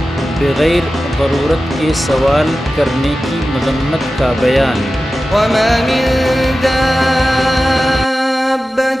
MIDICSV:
0, 0, Header, 1, 5, 480
1, 0, Start_track
1, 0, Tempo, 379027
1, 1435, Time_signature, 4, 2, 24, 8
1, 10191, End_track
2, 0, Start_track
2, 0, Title_t, "Distorted electric guitar"
2, 0, Program_c, 0, 30
2, 0, Note_on_c, 0, 40, 88
2, 0, Note_on_c, 0, 47, 93
2, 0, Note_on_c, 0, 52, 114
2, 659, Note_off_c, 0, 52, 0
2, 665, Note_off_c, 0, 47, 0
2, 674, Note_on_c, 0, 52, 89
2, 680, Note_off_c, 0, 40, 0
2, 681, Note_on_c, 0, 47, 75
2, 695, Note_on_c, 0, 40, 74
2, 897, Note_off_c, 0, 40, 0
2, 912, Note_on_c, 0, 40, 88
2, 919, Note_off_c, 0, 52, 0
2, 922, Note_off_c, 0, 47, 0
2, 935, Note_on_c, 0, 47, 87
2, 941, Note_on_c, 0, 52, 94
2, 1391, Note_off_c, 0, 40, 0
2, 1406, Note_on_c, 0, 40, 94
2, 1409, Note_off_c, 0, 47, 0
2, 1415, Note_off_c, 0, 52, 0
2, 1424, Note_on_c, 0, 47, 92
2, 1432, Note_on_c, 0, 52, 96
2, 2599, Note_off_c, 0, 52, 0
2, 2612, Note_off_c, 0, 40, 0
2, 2614, Note_on_c, 0, 52, 81
2, 2618, Note_off_c, 0, 47, 0
2, 2633, Note_on_c, 0, 47, 84
2, 2648, Note_on_c, 0, 40, 81
2, 2849, Note_off_c, 0, 40, 0
2, 2854, Note_off_c, 0, 52, 0
2, 2864, Note_off_c, 0, 47, 0
2, 2865, Note_on_c, 0, 40, 83
2, 2890, Note_on_c, 0, 47, 89
2, 2902, Note_on_c, 0, 52, 88
2, 3340, Note_off_c, 0, 40, 0
2, 3340, Note_off_c, 0, 47, 0
2, 3345, Note_on_c, 0, 50, 87
2, 3359, Note_off_c, 0, 52, 0
2, 3368, Note_on_c, 0, 57, 95
2, 3376, Note_on_c, 0, 62, 107
2, 4538, Note_off_c, 0, 62, 0
2, 4540, Note_off_c, 0, 50, 0
2, 4552, Note_off_c, 0, 57, 0
2, 4553, Note_on_c, 0, 62, 93
2, 4571, Note_on_c, 0, 57, 72
2, 4577, Note_on_c, 0, 50, 69
2, 4784, Note_off_c, 0, 62, 0
2, 4787, Note_off_c, 0, 50, 0
2, 4793, Note_off_c, 0, 57, 0
2, 4802, Note_on_c, 0, 50, 76
2, 4817, Note_on_c, 0, 57, 81
2, 4831, Note_on_c, 0, 62, 84
2, 5028, Note_off_c, 0, 50, 0
2, 5035, Note_off_c, 0, 57, 0
2, 5043, Note_off_c, 0, 62, 0
2, 5043, Note_on_c, 0, 45, 94
2, 5063, Note_on_c, 0, 52, 106
2, 5078, Note_on_c, 0, 57, 124
2, 6225, Note_off_c, 0, 45, 0
2, 6243, Note_off_c, 0, 57, 0
2, 6250, Note_on_c, 0, 45, 83
2, 6259, Note_off_c, 0, 52, 0
2, 6265, Note_on_c, 0, 52, 81
2, 6277, Note_on_c, 0, 57, 95
2, 6470, Note_off_c, 0, 45, 0
2, 6478, Note_off_c, 0, 57, 0
2, 6494, Note_off_c, 0, 52, 0
2, 6494, Note_on_c, 0, 57, 90
2, 6499, Note_on_c, 0, 52, 90
2, 6516, Note_on_c, 0, 45, 78
2, 6950, Note_off_c, 0, 57, 0
2, 6961, Note_off_c, 0, 45, 0
2, 7220, Note_on_c, 0, 40, 92
2, 7236, Note_on_c, 0, 47, 101
2, 7244, Note_off_c, 0, 52, 0
2, 7249, Note_on_c, 0, 52, 97
2, 8387, Note_off_c, 0, 40, 0
2, 8395, Note_off_c, 0, 47, 0
2, 8396, Note_off_c, 0, 52, 0
2, 8411, Note_on_c, 0, 52, 94
2, 8425, Note_on_c, 0, 47, 75
2, 8442, Note_on_c, 0, 40, 68
2, 8624, Note_off_c, 0, 52, 0
2, 8631, Note_off_c, 0, 40, 0
2, 8631, Note_off_c, 0, 47, 0
2, 8647, Note_on_c, 0, 40, 85
2, 8664, Note_on_c, 0, 47, 81
2, 8670, Note_on_c, 0, 52, 86
2, 9092, Note_off_c, 0, 40, 0
2, 9107, Note_on_c, 0, 40, 84
2, 9109, Note_off_c, 0, 47, 0
2, 9112, Note_off_c, 0, 52, 0
2, 9122, Note_on_c, 0, 47, 85
2, 9130, Note_on_c, 0, 52, 102
2, 10191, Note_off_c, 0, 40, 0
2, 10191, Note_off_c, 0, 47, 0
2, 10191, Note_off_c, 0, 52, 0
2, 10191, End_track
3, 0, Start_track
3, 0, Title_t, "Distorted electric guitar"
3, 0, Program_c, 1, 30
3, 457, Note_on_c, 1, 40, 82
3, 477, Note_on_c, 1, 47, 85
3, 491, Note_on_c, 1, 52, 105
3, 1399, Note_off_c, 1, 40, 0
3, 1425, Note_off_c, 1, 47, 0
3, 1433, Note_off_c, 1, 52, 0
3, 2400, Note_on_c, 1, 40, 72
3, 2423, Note_on_c, 1, 47, 87
3, 2433, Note_on_c, 1, 52, 81
3, 3334, Note_off_c, 1, 47, 0
3, 3349, Note_off_c, 1, 40, 0
3, 3357, Note_off_c, 1, 52, 0
3, 4306, Note_on_c, 1, 50, 84
3, 4332, Note_on_c, 1, 57, 95
3, 4352, Note_on_c, 1, 62, 89
3, 5020, Note_off_c, 1, 50, 0
3, 5033, Note_off_c, 1, 57, 0
3, 5043, Note_off_c, 1, 62, 0
3, 6000, Note_on_c, 1, 57, 100
3, 6024, Note_on_c, 1, 52, 81
3, 6045, Note_on_c, 1, 45, 70
3, 6942, Note_off_c, 1, 57, 0
3, 6965, Note_off_c, 1, 45, 0
3, 7242, Note_off_c, 1, 52, 0
3, 8132, Note_on_c, 1, 40, 86
3, 8152, Note_on_c, 1, 47, 86
3, 8176, Note_on_c, 1, 52, 93
3, 9081, Note_off_c, 1, 40, 0
3, 9091, Note_off_c, 1, 47, 0
3, 9103, Note_off_c, 1, 52, 0
3, 10070, Note_on_c, 1, 40, 92
3, 10085, Note_on_c, 1, 47, 94
3, 10101, Note_on_c, 1, 52, 106
3, 10191, Note_off_c, 1, 40, 0
3, 10191, Note_off_c, 1, 47, 0
3, 10191, Note_off_c, 1, 52, 0
3, 10191, End_track
4, 0, Start_track
4, 0, Title_t, "Picked electric bass"
4, 0, Program_c, 2, 34
4, 0, Note_on_c, 2, 28, 94
4, 149, Note_off_c, 2, 28, 0
4, 210, Note_on_c, 2, 35, 96
4, 382, Note_off_c, 2, 35, 0
4, 466, Note_on_c, 2, 28, 83
4, 633, Note_off_c, 2, 28, 0
4, 701, Note_on_c, 2, 40, 98
4, 871, Note_off_c, 2, 40, 0
4, 946, Note_on_c, 2, 40, 96
4, 1281, Note_off_c, 2, 40, 0
4, 1431, Note_on_c, 2, 28, 99
4, 1599, Note_off_c, 2, 28, 0
4, 1684, Note_on_c, 2, 33, 81
4, 1848, Note_off_c, 2, 33, 0
4, 1912, Note_on_c, 2, 40, 106
4, 2081, Note_off_c, 2, 40, 0
4, 2151, Note_on_c, 2, 38, 100
4, 2321, Note_off_c, 2, 38, 0
4, 2401, Note_on_c, 2, 33, 90
4, 2567, Note_off_c, 2, 33, 0
4, 2635, Note_on_c, 2, 33, 96
4, 2803, Note_off_c, 2, 33, 0
4, 2885, Note_on_c, 2, 28, 87
4, 3050, Note_off_c, 2, 28, 0
4, 3121, Note_on_c, 2, 28, 93
4, 3288, Note_off_c, 2, 28, 0
4, 3368, Note_on_c, 2, 38, 102
4, 3532, Note_off_c, 2, 38, 0
4, 3609, Note_on_c, 2, 35, 83
4, 3773, Note_off_c, 2, 35, 0
4, 3853, Note_on_c, 2, 38, 102
4, 4016, Note_off_c, 2, 38, 0
4, 4087, Note_on_c, 2, 45, 96
4, 4251, Note_off_c, 2, 45, 0
4, 4332, Note_on_c, 2, 38, 81
4, 4495, Note_off_c, 2, 38, 0
4, 4581, Note_on_c, 2, 50, 99
4, 4740, Note_off_c, 2, 50, 0
4, 4819, Note_on_c, 2, 50, 94
4, 4979, Note_off_c, 2, 50, 0
4, 5074, Note_on_c, 2, 33, 101
4, 5229, Note_off_c, 2, 33, 0
4, 5296, Note_on_c, 2, 33, 109
4, 5457, Note_off_c, 2, 33, 0
4, 5547, Note_on_c, 2, 38, 87
4, 5704, Note_off_c, 2, 38, 0
4, 5771, Note_on_c, 2, 45, 105
4, 5933, Note_off_c, 2, 45, 0
4, 6012, Note_on_c, 2, 42, 109
4, 6173, Note_off_c, 2, 42, 0
4, 6260, Note_on_c, 2, 38, 98
4, 6418, Note_off_c, 2, 38, 0
4, 6500, Note_on_c, 2, 38, 94
4, 6658, Note_off_c, 2, 38, 0
4, 6732, Note_on_c, 2, 33, 92
4, 6892, Note_off_c, 2, 33, 0
4, 6982, Note_on_c, 2, 33, 98
4, 7138, Note_off_c, 2, 33, 0
4, 7208, Note_on_c, 2, 28, 106
4, 7369, Note_off_c, 2, 28, 0
4, 7450, Note_on_c, 2, 38, 85
4, 7609, Note_off_c, 2, 38, 0
4, 7684, Note_on_c, 2, 28, 108
4, 7845, Note_off_c, 2, 28, 0
4, 7931, Note_on_c, 2, 35, 106
4, 8089, Note_off_c, 2, 35, 0
4, 8161, Note_on_c, 2, 28, 80
4, 8322, Note_off_c, 2, 28, 0
4, 8399, Note_on_c, 2, 40, 91
4, 8560, Note_off_c, 2, 40, 0
4, 8637, Note_on_c, 2, 40, 97
4, 8963, Note_off_c, 2, 40, 0
4, 9110, Note_on_c, 2, 28, 99
4, 9273, Note_off_c, 2, 28, 0
4, 9347, Note_on_c, 2, 33, 84
4, 9510, Note_off_c, 2, 33, 0
4, 9588, Note_on_c, 2, 40, 100
4, 9751, Note_off_c, 2, 40, 0
4, 9819, Note_on_c, 2, 38, 100
4, 9985, Note_off_c, 2, 38, 0
4, 10065, Note_on_c, 2, 33, 93
4, 10191, Note_off_c, 2, 33, 0
4, 10191, End_track
5, 0, Start_track
5, 0, Title_t, "Drums"
5, 227, Note_on_c, 9, 38, 121
5, 354, Note_off_c, 9, 38, 0
5, 461, Note_on_c, 9, 36, 109
5, 461, Note_on_c, 9, 49, 64
5, 588, Note_off_c, 9, 36, 0
5, 588, Note_off_c, 9, 49, 0
5, 712, Note_on_c, 9, 38, 119
5, 821, Note_on_c, 9, 36, 93
5, 838, Note_off_c, 9, 38, 0
5, 934, Note_on_c, 9, 49, 73
5, 943, Note_off_c, 9, 36, 0
5, 943, Note_on_c, 9, 36, 100
5, 1061, Note_off_c, 9, 49, 0
5, 1070, Note_off_c, 9, 36, 0
5, 1192, Note_on_c, 9, 38, 107
5, 1319, Note_off_c, 9, 38, 0
5, 1431, Note_on_c, 9, 36, 123
5, 1434, Note_on_c, 9, 49, 76
5, 1558, Note_off_c, 9, 36, 0
5, 1560, Note_off_c, 9, 49, 0
5, 1679, Note_on_c, 9, 38, 108
5, 1805, Note_off_c, 9, 38, 0
5, 1903, Note_on_c, 9, 49, 77
5, 1912, Note_on_c, 9, 36, 121
5, 2029, Note_off_c, 9, 49, 0
5, 2038, Note_off_c, 9, 36, 0
5, 2161, Note_on_c, 9, 38, 120
5, 2288, Note_off_c, 9, 38, 0
5, 2400, Note_on_c, 9, 36, 112
5, 2400, Note_on_c, 9, 49, 69
5, 2527, Note_off_c, 9, 36, 0
5, 2527, Note_off_c, 9, 49, 0
5, 2656, Note_on_c, 9, 38, 114
5, 2763, Note_on_c, 9, 36, 89
5, 2782, Note_off_c, 9, 38, 0
5, 2878, Note_on_c, 9, 49, 65
5, 2884, Note_off_c, 9, 36, 0
5, 2884, Note_on_c, 9, 36, 103
5, 3004, Note_off_c, 9, 49, 0
5, 3010, Note_off_c, 9, 36, 0
5, 3132, Note_on_c, 9, 38, 113
5, 3258, Note_off_c, 9, 38, 0
5, 3369, Note_on_c, 9, 36, 127
5, 3373, Note_on_c, 9, 49, 71
5, 3496, Note_off_c, 9, 36, 0
5, 3499, Note_off_c, 9, 49, 0
5, 3623, Note_on_c, 9, 38, 107
5, 3750, Note_off_c, 9, 38, 0
5, 3851, Note_on_c, 9, 36, 113
5, 3851, Note_on_c, 9, 49, 71
5, 3978, Note_off_c, 9, 36, 0
5, 3978, Note_off_c, 9, 49, 0
5, 4097, Note_on_c, 9, 38, 127
5, 4224, Note_off_c, 9, 38, 0
5, 4330, Note_on_c, 9, 49, 67
5, 4331, Note_on_c, 9, 36, 119
5, 4457, Note_off_c, 9, 49, 0
5, 4458, Note_off_c, 9, 36, 0
5, 4586, Note_on_c, 9, 38, 113
5, 4698, Note_on_c, 9, 36, 99
5, 4712, Note_off_c, 9, 38, 0
5, 4818, Note_off_c, 9, 36, 0
5, 4818, Note_on_c, 9, 36, 96
5, 4827, Note_on_c, 9, 49, 64
5, 4944, Note_off_c, 9, 36, 0
5, 4954, Note_off_c, 9, 49, 0
5, 5076, Note_on_c, 9, 38, 121
5, 5203, Note_off_c, 9, 38, 0
5, 5297, Note_on_c, 9, 36, 125
5, 5299, Note_on_c, 9, 49, 81
5, 5424, Note_off_c, 9, 36, 0
5, 5426, Note_off_c, 9, 49, 0
5, 5547, Note_on_c, 9, 38, 108
5, 5673, Note_off_c, 9, 38, 0
5, 5777, Note_on_c, 9, 36, 113
5, 5777, Note_on_c, 9, 49, 74
5, 5903, Note_off_c, 9, 36, 0
5, 5903, Note_off_c, 9, 49, 0
5, 6020, Note_on_c, 9, 38, 125
5, 6147, Note_off_c, 9, 38, 0
5, 6255, Note_on_c, 9, 49, 69
5, 6257, Note_on_c, 9, 36, 111
5, 6381, Note_off_c, 9, 49, 0
5, 6384, Note_off_c, 9, 36, 0
5, 6492, Note_on_c, 9, 38, 120
5, 6613, Note_on_c, 9, 36, 83
5, 6618, Note_off_c, 9, 38, 0
5, 6727, Note_on_c, 9, 49, 66
5, 6733, Note_off_c, 9, 36, 0
5, 6733, Note_on_c, 9, 36, 98
5, 6854, Note_off_c, 9, 49, 0
5, 6860, Note_off_c, 9, 36, 0
5, 6971, Note_on_c, 9, 38, 101
5, 7098, Note_off_c, 9, 38, 0
5, 7206, Note_on_c, 9, 49, 79
5, 7210, Note_on_c, 9, 36, 121
5, 7333, Note_off_c, 9, 49, 0
5, 7337, Note_off_c, 9, 36, 0
5, 7451, Note_on_c, 9, 38, 107
5, 7578, Note_off_c, 9, 38, 0
5, 7675, Note_on_c, 9, 49, 61
5, 7682, Note_on_c, 9, 36, 127
5, 7801, Note_off_c, 9, 49, 0
5, 7809, Note_off_c, 9, 36, 0
5, 7923, Note_on_c, 9, 38, 122
5, 8049, Note_off_c, 9, 38, 0
5, 8147, Note_on_c, 9, 49, 64
5, 8159, Note_on_c, 9, 36, 123
5, 8274, Note_off_c, 9, 49, 0
5, 8285, Note_off_c, 9, 36, 0
5, 8403, Note_on_c, 9, 38, 127
5, 8518, Note_on_c, 9, 36, 94
5, 8530, Note_off_c, 9, 38, 0
5, 8632, Note_on_c, 9, 49, 66
5, 8637, Note_off_c, 9, 36, 0
5, 8637, Note_on_c, 9, 36, 93
5, 8759, Note_off_c, 9, 49, 0
5, 8763, Note_off_c, 9, 36, 0
5, 8880, Note_on_c, 9, 38, 105
5, 9007, Note_off_c, 9, 38, 0
5, 9106, Note_on_c, 9, 49, 67
5, 9113, Note_on_c, 9, 36, 127
5, 9233, Note_off_c, 9, 49, 0
5, 9239, Note_off_c, 9, 36, 0
5, 9350, Note_on_c, 9, 38, 106
5, 9476, Note_off_c, 9, 38, 0
5, 9584, Note_on_c, 9, 49, 80
5, 9589, Note_on_c, 9, 36, 120
5, 9710, Note_off_c, 9, 49, 0
5, 9716, Note_off_c, 9, 36, 0
5, 9836, Note_on_c, 9, 38, 115
5, 9962, Note_off_c, 9, 38, 0
5, 10054, Note_on_c, 9, 49, 73
5, 10063, Note_on_c, 9, 36, 125
5, 10181, Note_off_c, 9, 49, 0
5, 10190, Note_off_c, 9, 36, 0
5, 10191, End_track
0, 0, End_of_file